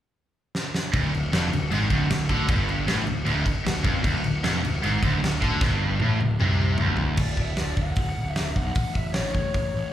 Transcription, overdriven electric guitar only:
0.93 D2
1.14 D2
1.32 F2
1.52 D2
1.71 G#2
1.90 D2
2.10 D2
2.30 D3
2.48 G2
2.87 A2
3.06 D2
3.25 D2
3.65 D2
3.83 F2
4.03 D2
4.24 D2
4.44 F2
4.63 D2
4.82 G#2
5.03 D2
5.23 D2
5.42 D3
5.62 G2
6.02 A2
6.22 D2
6.40 C3
6.80 D2

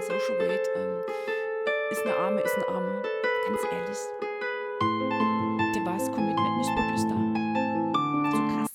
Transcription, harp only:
Already playing: G#4
0.10 C5
0.40 A4
0.49 A4
1.08 G#4
1.27 A4
1.67 D5
1.97 A4
2.06 C5
2.45 B4
3.04 A4
3.23 B4
3.53 G#4
3.63 G#4
4.22 G#4
4.41 B4
4.80 C6
5.10 A5
5.20 C6
5.59 A5
6.18 G#5
6.37 C6
6.67 A5
6.77 A5
7.35 G#5
7.55 A5
7.94 D6
8.24 A5
8.33 C6

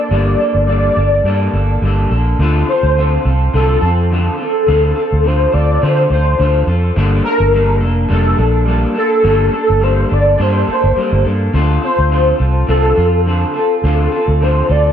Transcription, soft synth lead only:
Already playing: D5
0.66 D5
2.69 C5
3.54 A4
4.43 A4
5.27 C5
5.53 D5
5.83 C5
6.12 C5
7.24 A#4
8.13 A4
8.97 A4
9.83 C5
10.13 D5
10.42 C5
10.72 C5
11.84 C5
12.68 A4
13.56 A4
14.43 C5
14.71 D5

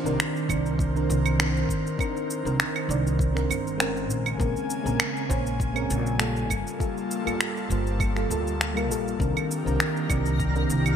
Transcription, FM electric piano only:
0.04 D#3 C4 D4 A#4
0.48 D#3 C4 D4 D5
0.94 D#3 C4 D4 A#4
1.38 D#3 C4 D4 A#4
1.97 D#3 C4 D4 A#4
2.43 D#3 C4 D4 A#4
2.87 D#3 C4 D4 D5
3.33 D#3 C4 D4 A#4
3.77 G#3 C4 C#4 A#4
4.38 G#3 C4 C#4 A#4
4.83 G#3 C4 C#4 A#4
5.28 G#3 C#4 C5 C#5
5.73 G#3 C4 C#4 A#4
6.18 G3 A#3 F4 A4
6.79 G3 A#3 F4 A4
7.24 G3 A#3 F4 A4
7.69 G3 A#3 F4 C5
8.15 G3 A#3 F4 A4
8.29 G3 A#3 F4 A4
8.74 G3 A#3 F4 A#4
8.88 G3 A#3 F4 A4
9.18 D#3 C4 D4 A#4
9.64 D#3 C4 D4 A#4
10.08 D#3 C4 D4 D5
10.53 D#3 C4 D4 A#4

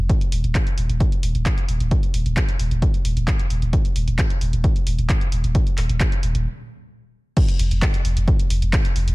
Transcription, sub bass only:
0.32 D#1
0.44 D#1
0.78 D#1
0.89 D#1
1.23 D#1
1.35 D#1
1.69 D#1
1.80 D#1
2.14 D#1
2.26 D#1
2.59 D#1
2.71 D#1
3.05 D#1
3.17 D#1
3.50 D#1
3.62 D#1
3.96 D#1
4.08 D#1
4.41 D#1
4.53 D#1
4.87 D#1
4.99 D#1
5.32 D#1
5.44 D#1
5.78 D#1
5.89 D#1
6.23 D#1
6.35 D#1
7.59 F1
7.71 F1
8.05 F1
8.17 F1
8.50 F1
8.62 F1
8.96 F1
9.08 F1

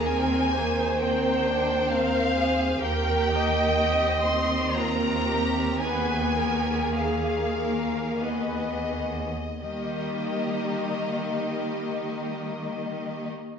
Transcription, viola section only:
0.04 A#4
0.53 C5
2.80 A#4
3.31 D#5
4.77 A#4
5.83 B4
6.38 A#4
6.97 G#4
7.58 A#4
8.21 B4
9.62 G3 A#3

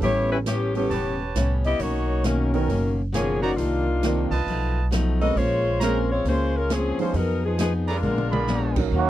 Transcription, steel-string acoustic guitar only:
0.01 A2 G3 B3 C#4
0.47 A2 G3 B3 C#4
0.90 A2 G3 B3 C#4
1.35 A2 G3 B3 C#4
1.79 B2 D#3 A#3 C#4
2.24 B2 D#3 A#3 C#4
2.69 B2 D#3 A#3 C#4
3.12 B2 D#3 A#3 C#4
3.56 C3 D#3 A#3 D4
4.03 C3 D#3 A#3 D4
4.48 B2 F3 A3 D#4
4.91 B2 F3 A3 D#4
5.36 A#3 C#4 G#4 C5
5.81 A#3 C#4 G#4 C5
6.26 A#3 C#4 G#4 C5
6.70 A#3 C#4 G#4 C5
7.14 F3 B3 D#4 G#4
7.58 F3 B3 D#4 G#4
8.04 A#2 G#3 B3 D4
8.48 A#2 G#3 B3 D4
8.92 D#3 A#3 C#4 F#4

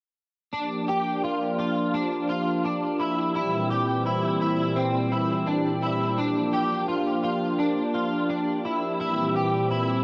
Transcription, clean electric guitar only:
0.53 D4
0.88 G4
1.24 F4
1.59 F4
1.94 D4
2.29 F4
2.65 D4
3.00 E4
3.35 E4
3.70 G4
4.06 E4
4.41 E4
4.76 C4
5.12 E4
5.47 D4
5.82 E4
6.18 D4
6.53 G4
6.88 F4
7.23 F4
7.59 D4
7.94 F4
8.29 D4
8.65 E4
9.00 E4
9.36 G4
9.71 E4

